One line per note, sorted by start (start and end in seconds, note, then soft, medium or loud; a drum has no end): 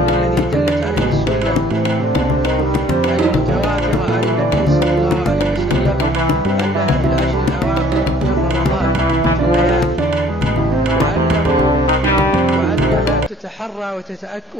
0.00 0.48 B1 medium
0.00 0.18 D3 medium
0.00 0.50 F3 medium
0.00 0.18 D4 medium
0.00 0.50 F4 medium
0.00 0.19 D5 medium
0.08 high bongo medium
0.08 high conga soft
0.08 high timbale medium
0.23 0.48 F3 medium
0.23 0.48 F4 medium
0.23 0.48 A4 medium
0.23 high bongo soft
0.23 high conga soft
0.37 high bongo medium
0.37 high conga medium
0.37 high timbale medium
0.37 low timbale medium
0.53 0.94 E2 medium
0.53 0.78 D3 medium
0.53 0.77 D4 medium
0.53 0.78 D5 medium
0.53 high bongo soft
0.53 high conga medium
0.67 high bongo medium
0.67 high conga soft
0.67 high timbale medium
0.82 1.07 G#3 medium
0.82 1.07 G#4 medium
0.82 1.07 B4 medium
0.82 high bongo soft
0.82 high conga soft
0.82 high timbale medium
0.96 1.66 A1 medium
0.96 1.26 B2 medium
0.96 1.26 B3 medium
0.96 high bongo medium
0.96 low bongo medium
0.96 high conga medium
0.96 high timbale medium
0.96 low timbale medium
1.12 1.24 E3 medium
1.12 1.24 E4 medium
1.12 1.24 G4 medium
1.12 high conga medium
1.26 1.51 C3 medium
1.26 1.41 C3 medium
1.26 1.51 C4 medium
1.26 1.41 C4 medium
1.26 1.51 C5 medium
1.26 high bongo medium
1.26 high conga soft
1.26 high timbale medium
1.41 1.70 E3 medium
1.41 1.70 E4 medium
1.41 high conga soft
1.41 high timbale medium
1.55 1.68 E3 medium
1.55 1.68 E4 medium
1.55 1.68 G4 medium
1.55 high bongo medium
1.55 high conga medium
1.55 low timbale medium
1.70 2.12 A2 medium
1.70 1.99 C3 medium
1.70 1.95 E3 medium
1.70 1.99 C4 medium
1.70 1.95 E4 medium
1.70 1.95 G4 medium
1.70 high timbale medium
1.85 high bongo medium
1.85 high conga soft
1.85 high timbale medium
1.99 2.24 C3 medium
1.99 2.46 D3 medium
1.99 2.24 C4 medium
1.99 2.46 D4 medium
1.99 2.25 C5 medium
1.99 high conga soft
2.15 2.84 C2 medium
2.15 high bongo medium
2.15 low bongo medium
2.15 high conga medium
2.15 high timbale medium
2.15 low timbale medium
2.30 2.54 C3 medium
2.30 2.54 C4 medium
2.30 2.54 C5 medium
2.30 high conga medium
2.45 2.61 D#3 medium
2.45 2.61 D#4 medium
2.45 high bongo medium
2.45 high conga soft
2.45 high timbale medium
2.58 3.20 G2 medium
2.58 2.83 D#3 medium
2.58 3.19 G3 medium
2.58 2.84 D#4 medium
2.58 2.84 G4 medium
2.58 high bongo soft
2.58 high conga soft
2.74 high bongo medium
2.74 high conga medium
2.74 high timbale medium
2.74 low timbale medium
2.88 3.31 F2 medium
2.88 3.13 C3 medium
2.88 3.13 C4 medium
2.88 3.14 C5 medium
2.88 high bongo soft
2.88 high conga medium
3.04 high bongo medium
3.04 high timbale medium
3.19 3.43 D#3 medium
3.19 3.43 D#4 medium
3.19 3.43 F4 medium
3.19 high bongo soft
3.19 high conga soft
3.19 high timbale loud
3.33 4.02 A#1 medium
3.33 3.62 C3 medium
3.33 3.62 C4 medium
3.33 high bongo medium
3.33 low bongo medium
3.33 high conga medium
3.48 3.61 F3 medium
3.48 3.61 F4 medium
3.48 3.61 A4 medium
3.48 high conga medium
3.48 low timbale medium
3.63 3.88 D3 medium
3.63 3.78 D3 medium
3.63 3.88 D4 medium
3.63 3.78 D4 medium
3.63 3.88 D5 medium
3.63 high bongo medium
3.63 high conga soft
3.63 high timbale medium
3.78 3.92 F3 medium
3.78 3.93 F4 medium
3.78 high conga soft
3.78 high timbale medium
3.93 4.08 D3 medium
3.93 4.05 F3 medium
3.93 4.08 D4 medium
3.93 4.05 F4 medium
3.93 4.06 A4 medium
3.93 high bongo medium
3.93 high conga medium
3.93 low timbale medium
4.07 4.49 A#2 medium
4.07 4.21 E3 medium
4.07 4.32 F3 medium
4.07 4.22 E4 medium
4.07 4.33 F4 medium
4.07 4.33 A4 medium
4.07 high timbale medium
4.23 4.64 E3 medium
4.23 4.64 E4 medium
4.23 high bongo medium
4.23 high conga soft
4.23 high timbale medium
4.37 4.62 D3 medium
4.37 4.61 D4 medium
4.37 4.62 D5 medium
4.37 high conga soft
4.52 5.21 D2 medium
4.52 high bongo medium
4.52 low bongo medium
4.52 high conga medium
4.52 high timbale medium
4.52 low timbale medium
4.67 4.91 D3 medium
4.67 5.22 F3 medium
4.67 4.92 D4 medium
4.67 5.23 F4 medium
4.67 4.92 D5 medium
4.67 high conga medium
4.82 high bongo medium
4.82 high timbale medium
4.96 5.21 F3 medium
4.96 5.21 F4 medium
4.96 5.21 A4 medium
4.96 high bongo soft
4.96 high conga soft
5.11 high bongo medium
5.11 high conga medium
5.11 high timbale medium
5.11 low timbale medium
5.26 5.68 G1 medium
5.26 5.50 D3 medium
5.26 5.51 D4 medium
5.26 5.51 D5 medium
5.26 high bongo soft
5.26 high conga medium
5.41 high bongo medium
5.41 high conga soft
5.41 high timbale medium
5.56 5.80 F3 medium
5.56 5.81 F4 medium
5.56 5.81 G4 medium
5.56 high bongo soft
5.56 high conga soft
5.56 high timbale medium
5.71 6.39 C2 medium
5.71 5.99 C3 medium
5.71 5.99 C4 medium
5.71 high bongo medium
5.71 low bongo medium
5.71 high conga medium
5.71 high timbale medium
5.71 low timbale medium
5.85 5.98 G3 medium
5.85 5.98 G4 medium
5.85 5.98 B4 medium
5.85 high conga medium
6.00 6.08 D3 medium
6.00 6.24 E3 medium
6.00 6.07 D4 medium
6.00 6.25 E4 medium
6.00 6.25 E5 medium
6.00 high bongo medium
6.00 high conga soft
6.00 high timbale medium
6.15 6.43 E3 medium
6.15 6.43 E4 medium
6.15 high conga soft
6.15 high timbale medium
6.29 6.42 G3 medium
6.29 6.42 G4 medium
6.29 6.42 B4 medium
6.29 high bongo medium
6.29 high conga medium
6.29 low timbale medium
6.45 6.86 G2 medium
6.45 6.60 C3 medium
6.45 6.69 G3 medium
6.45 6.60 C4 medium
6.45 6.69 G4 medium
6.45 6.69 B4 medium
6.45 high timbale medium
6.59 6.74 D3 medium
6.59 6.74 D4 medium
6.59 high bongo medium
6.59 high conga soft
6.59 high timbale medium
6.73 7.01 E3 medium
6.73 6.98 E3 medium
6.73 7.01 E4 medium
6.73 6.99 E4 medium
6.73 6.99 E5 medium
6.73 high conga soft
6.88 7.57 C2 medium
6.88 high bongo medium
6.88 low bongo medium
6.88 high conga medium
6.88 high timbale medium
6.88 low timbale medium
7.03 7.33 C3 medium
7.03 7.28 E3 medium
7.03 7.33 C4 medium
7.03 7.28 E4 medium
7.03 7.28 E5 medium
7.03 high conga medium
7.18 high bongo medium
7.18 high conga soft
7.18 high timbale medium
7.32 7.61 D3 medium
7.32 7.57 G3 medium
7.32 7.61 D4 medium
7.32 7.57 G4 medium
7.32 7.57 B4 medium
7.32 high bongo soft
7.32 high conga soft
7.48 high bongo medium
7.48 high conga medium
7.48 high timbale medium
7.48 low timbale medium
7.62 8.04 C2 medium
7.62 7.87 E3 medium
7.62 8.22 E3 medium
7.62 7.87 E4 medium
7.62 8.22 E4 medium
7.62 7.87 E5 medium
7.62 high bongo soft
7.62 high conga medium
7.76 high bongo medium
7.76 high conga soft
7.76 high timbale medium
7.91 8.16 G3 medium
7.91 8.16 G4 medium
7.91 8.16 B4 medium
7.91 high bongo soft
7.91 high conga soft
7.91 high timbale medium
8.06 8.75 C2 medium
8.06 8.14 C3 medium
8.06 8.14 C4 medium
8.06 high bongo medium
8.06 low bongo medium
8.06 high conga medium
8.21 8.50 D3 medium
8.21 8.33 G3 medium
8.21 8.50 D4 medium
8.21 8.34 G4 medium
8.21 8.34 B4 medium
8.21 high conga medium
8.21 low timbale medium
8.37 8.61 E3 medium
8.37 8.61 E4 medium
8.37 8.61 E5 medium
8.37 high conga soft
8.51 8.67 E3 medium
8.51 8.66 E4 medium
8.51 high conga soft
8.51 high timbale medium
8.66 8.74 C3 medium
8.66 8.78 G3 medium
8.66 8.74 C4 medium
8.66 8.78 G4 medium
8.66 8.78 B4 medium
8.66 high conga loud
8.80 9.21 C2 medium
8.80 8.89 E3 medium
8.80 9.04 G3 medium
8.80 8.89 E4 medium
8.80 9.04 G4 medium
8.80 9.05 B4 medium
8.80 high conga soft
8.95 9.24 E3 medium
8.95 9.23 E4 medium
8.95 high conga soft
8.95 low conga medium
8.95 high timbale medium
9.09 9.34 E3 medium
9.09 9.34 E4 medium
9.09 9.34 E5 medium
9.09 high conga soft
9.09 high timbale medium
9.24 9.92 B1 medium
9.24 9.32 E3 medium
9.24 9.31 E4 medium
9.24 high conga medium
9.24 low timbale medium
9.38 9.63 D3 medium
9.38 9.94 F3 loud
9.38 9.63 D4 medium
9.38 9.94 F4 medium
9.38 9.63 D5 medium
9.38 high conga soft
9.54 high conga soft
9.54 high timbale medium
9.68 9.93 F3 medium
9.68 9.93 F4 medium
9.68 9.93 A4 medium
9.68 high conga soft
9.68 high timbale medium
9.82 high conga loud
9.97 10.39 E2 medium
9.97 10.22 D3 medium
9.97 10.22 D4 medium
9.97 10.22 D5 loud
9.97 high conga soft
9.97 high timbale medium
10.12 high conga soft
10.12 high timbale medium
10.27 10.52 G#3 medium
10.27 10.52 G#4 medium
10.27 10.52 B4 medium
10.27 high conga soft
10.41 11.10 A1 medium
10.41 10.70 B2 medium
10.41 10.70 B3 medium
10.41 high conga medium
10.41 high timbale medium
10.56 10.69 E3 medium
10.56 10.69 E4 medium
10.56 10.69 G4 medium
10.56 high conga medium
10.70 10.95 C3 medium
10.70 10.86 C3 medium
10.70 10.96 C4 medium
10.70 10.87 C4 medium
10.70 10.96 C5 medium
10.70 high conga soft
10.86 11.01 E3 medium
10.86 11.01 E4 medium
10.86 high conga soft
10.86 high timbale medium
11.00 11.07 D3 medium
11.00 11.12 E3 medium
11.00 11.08 D4 medium
11.00 11.13 E4 medium
11.00 11.13 G4 medium
11.00 high conga loud
11.15 11.57 E2 medium
11.15 11.43 C3 medium
11.15 11.39 E3 medium
11.15 11.43 C4 medium
11.15 11.39 E4 medium
11.15 11.40 G4 medium
11.15 high conga soft
11.30 high conga soft
11.30 low conga medium
11.30 high timbale medium
11.44 11.69 C3 medium
11.44 11.86 D3 loud
11.44 11.69 C4 medium
11.44 11.86 D4 medium
11.44 11.69 C5 medium
11.44 high conga soft
11.44 low conga medium
11.44 high timbale medium
11.59 12.27 C2 medium
11.59 high conga medium
11.74 11.98 C3 medium
11.74 11.98 C4 medium
11.74 11.99 C5 medium
11.74 high conga soft
11.87 11.94 D#3 loud
11.87 11.95 D#4 medium
11.87 high conga soft
11.87 high timbale medium
12.03 12.59 G2 medium
12.03 12.27 D#3 medium
12.03 12.59 G3 loud
12.03 12.28 D#4 medium
12.03 12.28 G4 medium
12.03 high conga soft
12.03 high timbale medium
12.18 high conga loud
12.33 12.74 F2 medium
12.33 12.57 C3 medium
12.33 12.57 C4 medium
12.33 12.57 C5 medium
12.33 high conga soft
12.33 high timbale medium
12.48 high conga soft
12.48 high timbale medium
12.62 12.87 D#3 medium
12.62 12.87 D#4 medium
12.62 12.87 F4 medium
12.62 high conga soft
12.77 13.26 A#1 medium
12.77 13.04 C3 medium
12.77 13.05 C4 medium
12.77 high conga medium
12.77 high timbale medium
12.91 13.04 F3 medium
12.91 13.04 F4 medium
12.91 13.04 A4 medium
12.91 high conga medium
13.07 13.21 D3 medium
13.07 13.26 D3 medium
13.07 13.21 D4 medium
13.07 13.26 D4 medium
13.07 13.26 D5 medium
13.07 high bongo medium
13.07 high conga soft
13.21 13.26 F3 medium
13.21 13.26 F4 medium
13.21 high conga soft
13.21 high timbale medium